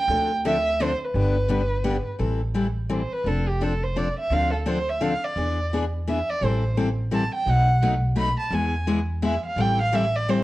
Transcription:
0.00 G5
0.08 D2 D3 F3 C4 D4 A4
0.45 D3 F3 C4 D4 A4 E5
0.80 D3 F3 C4 D4 A4 C5
1.04 B4
1.14 G1 D3 G3 B3 D4 G4
1.49 D3 G3 B3 D4 G4
1.84 D3 G3 B3 D4 G4
2.19 A1 E3 G3 C4 E4 A4
2.54 E3 G3 C4 E4 A4
2.90 E3 G3 C4 E4 A4 C5
3.13 B4
3.24 F1 F3 C4 D4 A4
3.48 G4
3.61 F3 C4 D4 A4
3.83 C5
3.96 F3 C4 D4 A4 D5
4.18 E5
4.30 D2 D3 F3 C4 D4 A4 F5
4.53 A4
4.66 D3 F3 C4 D4 A4 C5
4.89 E5
5.00 D3 F3 C4 D4 A4 F5
5.24 D5
5.36 E2 E3 B3 D4 G#4
5.73 E3 B3 D4 G#4
6.07 E3 B3 D4 G#4 E5
6.30 D5
6.41 A1 E3 G3 C4 E4 A4 C5
6.77 E3 G3 C4 E4 A4
7.11 E3 G3 C4 E4 A4 A5
7.34 G5
7.46 B1 B2 F#3 A3 D#4 F#4 F#5
7.83 B2 F#3 A3 D#4 F#4
8.16 B2 F#3 A3 D#4 F#4 B5
8.40 A5
8.51 E2 E3 G#3 B3 E4 G#4 G#5
8.87 E3 G#3 B3 E4 G#4
9.22 E3 G#3 B3 E4 G#4 E5
9.46 F5
9.56 A1 E3 G3 C4 E4 A4 G5
9.82 F5
9.92 E3 G3 C4 E4 A4 E5
10.15 D5
10.28 E3 G3 C4 E4 A4 C5

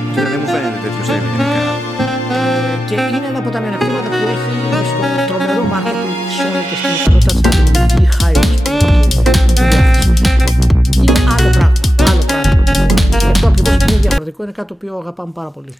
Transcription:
Already playing: A#2 A#3 C4 D4 F4 A4 F5
0.17 A#3 D4 F4 G4 A4 C5
0.21 G4 A5
0.48 F4
0.63 F4
0.79 C5
1.08 A#3 D4 F4 A4 C5
1.39 D4
1.99 A#3 C4 D4 F4 A4 C5
2.07 C4
2.29 C4
2.97 C4
3.13 C4
3.20 B2 C#4 D#4 F#4 A#4
3.66 B3 A#5
3.80 B3 D#4 F#4 G#4 A#4 C#5
3.89 G#4
4.12 F#4 C#5
4.26 F#4
4.71 B3 D#4 F#4 A#4 C#5
5.02 C#4
5.17 C#4
5.25 F#3 C#4 F4 G#4
5.40 C#4
5.48 C#4
5.62 F#3 A#3 C#4 F4 G#4 A#4 G#5
5.85 A#3
5.93 A#3
6.05 F5
6.16 reverse cymbal
6.39 C#4
6.54 C#4
6.84 C#4
6.99 C#4
7.07 A#1, kick, sub drop
7.22 closed hi-hat
7.29 A#1, open hi-hat
7.44 A#3 D4 F4 G4 A4 C5, cross-stick, closed hi-hat
7.52 G4, kick, snare
7.67 closed hi-hat
7.75 F4, cross-stick, open hi-hat
7.90 F4, closed hi-hat
7.97 kick
8.12 closed hi-hat
8.20 kick, open hi-hat
8.35 A#1 A#3 D4 F4 A4 C5, closed hi-hat
8.43 kick, snare
8.58 closed hi-hat
8.66 D4, cross-stick, open hi-hat
8.81 F2, closed hi-hat
8.88 A#1, kick
9.03 closed hi-hat
9.11 A#1, open hi-hat
9.26 A#3 C4 D4 F4 A4 C5, cross-stick, closed hi-hat
9.34 C4, kick, snare
9.49 closed hi-hat
9.57 C4, open hi-hat
9.72 snare, closed hi-hat
9.79 A#1, kick
9.94 closed hi-hat
10.02 A#1, kick, open hi-hat
10.17 closed hi-hat
10.25 C4, kick, snare
10.40 B1 C4, closed hi-hat
10.48 cross-stick, open hi-hat
10.62 closed hi-hat
10.70 B1, kick
10.85 closed hi-hat
10.93 B1, open hi-hat
11.08 B3 D#4 F#4 G#4 A#4 C#5, cross-stick, closed hi-hat
11.16 G#4, kick, snare
11.31 closed hi-hat
11.39 F#4, cross-stick, open hi-hat
11.53 F#4, closed hi-hat
11.61 kick
11.76 closed hi-hat
11.84 kick, open hi-hat
11.99 B1 B3 D#4 F#4 A#4 C#5, closed hi-hat
12.06 kick, snare
12.22 closed hi-hat
12.29 C#4, cross-stick, open hi-hat
12.44 F#1 C#4, closed hi-hat
12.52 F#1, kick
12.67 C#4, closed hi-hat
12.75 F#1 C#4, open hi-hat
12.89 F#3 A#3 C#4 F4 G#4, cross-stick, closed hi-hat
12.97 kick, snare
13.12 A#3, closed hi-hat
13.20 A#3, open hi-hat
13.35 snare, closed hi-hat
13.43 F#1, kick
13.58 closed hi-hat
13.66 F#1 C#4, kick, open hi-hat
13.80 C#4, closed hi-hat
13.88 kick, snare
14.03 F#1, closed hi-hat
14.11 C#4, cross-stick, open hi-hat

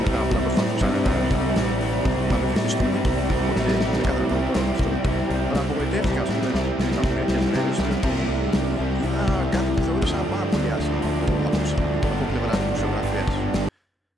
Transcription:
0.06 C2 C3 G3 C4 E4, kick, open hi-hat
0.31 C2 G3 C4 E4, kick, open hi-hat
0.55 A2 C3 G3 C4 E4, snare, open hi-hat
0.80 G2 C3 G3 C4 E4, kick, open hi-hat
0.94 snare
1.05 C2 C3 G3 C4 E4, kick, open hi-hat
1.30 C2 C3 G3 C4 E4, kick, open hi-hat
1.54 A1 C3 G3 C4 E4, snare, open hi-hat
1.79 G3 C4 E4, open hi-hat
2.04 C2 C3 G3 C4 E4, kick, open hi-hat
2.30 C2 G3 C4 E4, kick, open hi-hat
2.54 A2 C3 G3 C4 E4, snare, open hi-hat
2.80 G2 C3 G3 C4 E4, kick, open hi-hat
3.05 C2 C3 G3 C4 E4, kick, open hi-hat
3.29 C2 C3 G3 C4 E4, kick, open hi-hat
3.55 A1 C3 G3 C4 E4, snare
3.68 snare
3.80 G3 C4 E4, snare
3.93 snare
4.04 C2 C3 G3 C4 E4, kick, open hi-hat
4.29 C2 G3 C4 E4, open hi-hat
4.54 C2 C3 G3 C4 E4, snare, open hi-hat
4.79 C2 G3 C4 E4, kick, open hi-hat
5.05 C2 C3 G3 C4 E4, kick, open hi-hat
5.30 C2 G3 C4 E4, open hi-hat
5.54 C2 C3 G3 C4 E4, snare, open hi-hat
5.79 C2 G3 C4 E4, open hi-hat
6.04 C2 C3 G3 C4 E4, kick, snare
6.29 A2 G3 C4 E4, snare
6.42 snare
6.54 C2 C3 G3 C4 E4, snare
6.78 C2 G3 C4 E4, snare
6.92 snare
7.03 C2 C3 G3 C4 E4, kick, snare
7.28 C2 G3 C4 E4, snare
7.41 snare
7.54 C3 G3 C4 E4, snare
7.77 C2 G3 C4 E4, snare
7.91 snare
8.03 C2 C3 G3 C4 E4, kick, crash
8.28 C2
8.53 C2, snare, open hi-hat
8.78 C2 C3 G3 C4 E4
9.03 C2, open hi-hat
9.28 C2, kick
9.52 C2, snare, open hi-hat
9.78 C2, kick
10.01 D2 D3 F3 A3 D4, kick, open hi-hat
10.29 G2
10.52 D2, snare, open hi-hat
10.76 D2 D3 F3 A3 D4
11.02 D2, open hi-hat
11.28 D2, kick
11.52 D2, snare, open hi-hat
11.78 D2, kick
12.02 G1 G2 D3 G3 B3 D4, kick, open hi-hat
12.28 G1
12.53 G1, snare, open hi-hat
12.77 G1 G2 D3 G3 B3 D4
13.03 G1, open hi-hat
13.28 G1, kick
13.54 G1, snare, open hi-hat

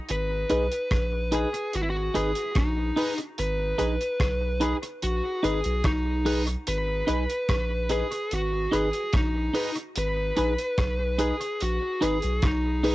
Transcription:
0.09 G#1 B4, closed hi-hat
0.50 B1 D#4 G#4 B4, closed hi-hat
0.72 closed hi-hat
0.91 A#1, kick, cross-stick, closed hi-hat
1.32 D#4 G#4 B4, closed hi-hat
1.54 closed hi-hat
1.73 G#1 F#4, closed hi-hat
1.83 E4
1.90 F#4
2.14 G#1 D#4 G#4 B4, closed hi-hat
2.35 G#4 B4, closed hi-hat
2.55 A#1 D#4, kick, cross-stick, closed hi-hat
2.96 D#4 G#4 B4, open hi-hat
3.18 closed hi-hat
3.38 G#1 B4, closed hi-hat
3.78 A#1 D#4 G#4 B4, closed hi-hat
4.01 closed hi-hat
4.20 B1, kick, cross-stick, closed hi-hat
4.60 D#4 G#4 B4, closed hi-hat
4.83 closed hi-hat
5.02 A#1 F#4, closed hi-hat
5.43 G#1 D#4 G#4 B4, closed hi-hat
5.64 B1 G#4 B4, closed hi-hat
5.84 B1 D#4, kick, cross-stick, closed hi-hat
6.25 D#4 G#4 B4, open hi-hat
6.47 closed hi-hat
6.67 G#1 B4, closed hi-hat
7.07 B1 D#4 G#4 B4, closed hi-hat
7.30 closed hi-hat
7.49 A#1, kick, cross-stick, closed hi-hat
7.89 D#4 G#4 B4, closed hi-hat
8.12 closed hi-hat
8.31 G#1 F#4, closed hi-hat
8.71 G#1 D#4 G#4 B4, closed hi-hat
8.93 closed hi-hat
9.13 A#1 D#4, kick, cross-stick, closed hi-hat
9.54 D#4 G#4 B4, open hi-hat
9.76 closed hi-hat
9.96 G#1 B4, closed hi-hat
10.37 A#1 D#4 G#4 B4, closed hi-hat
10.59 closed hi-hat
10.78 B1, kick, cross-stick, closed hi-hat
11.18 D#4 G#4 B4, closed hi-hat
11.41 closed hi-hat
11.61 A#1 F#4, closed hi-hat
12.01 G#1 D#4 G#4 B4, closed hi-hat
12.22 B1 G#4 B4, closed hi-hat
12.42 B1 D#4, kick, cross-stick, closed hi-hat
12.83 D#4 G#4 B4, open hi-hat

